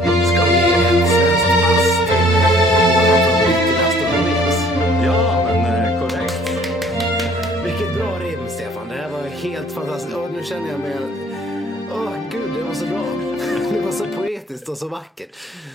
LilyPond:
<<
  \new Staff \with { instrumentName = "Violin section" } { \time 3/4 \key f \major \tempo 4 = 89 f''4. bes''4. | a''2 e''4 | d''4 c''4 a'8 c''8 | c''4 bes'4. r8 |
f''8 g''8 f''8 g''8 f''8 g''8 | bes''8 g''8 bes''8 g''8 bes''8 g''8 | d''8 f''8 d''8 f''8 d''8 f''8 | }
  \new Staff \with { instrumentName = "Violin section" } { \time 3/4 \key f \major f''4. bes''4. | a''2 e''4 | d''4 c''4 a'8 c''8 | c''4 bes'4. r8 |
c''8 g'8 c''8 g'8 c''8 g'8 | bes'8 g'8 bes'8 g'8 bes'8 g'8 | c''8 d''8 c''8 d''8 c''8 d''8 | }
  \new Staff \with { instrumentName = "French horn section" } { \time 3/4 \key f \major << { d''2. | e''2. | f''2. | d''2~ d''8 r8 |
g'2.~ | g'2. | f'2. | } \\ { bes'2. | c''2. | a'2. | bes'2~ bes'8 r8 |
c'2. | bes2. | c'2. | } >> }
  \new Staff \with { instrumentName = "Viola section" } { \time 3/4 \key f \major <bes' d''>8 <bes' d''>8 <bes' d''>8 <bes' d''>8 <bes' d''>8 <bes' d''>8 | <c'' e''>8 <c'' e''>8 <c'' e''>8 <c'' e''>8 <c'' e''>8 <c'' e''>8 | <a' f''>8 <a' f''>8 <a' f''>8 <a' f''>8 <a' f''>8 <a' f''>8 | <bes' d''>8 <bes' d''>8 f''8 e''8 d''8 c''8 |
g'8 f'8 g'8 f'8 g'8 f'8 | bes8 d'8 bes8 d'8 bes8 d'8 | c'8 d'8 c'8 d'8 c'8 d'8 | }
  \new Staff \with { instrumentName = "Cello section" } { \time 3/4 \key f \major f'4. bes'4. | a'2 e'4 | d'4 c'4 a8 c'8 | c'4 bes4. r8 |
f,2. | g,2. | d,2. | }
  \new Staff \with { instrumentName = "Double bass section" } { \clef bass \time 3/4 \key f \major f,4 f,4 f,4 | f,4 f,4 f,4 | f,4 f,4 f,4 | f,4 f,4 f,4 |
r2. | r2. | r2. | }
>>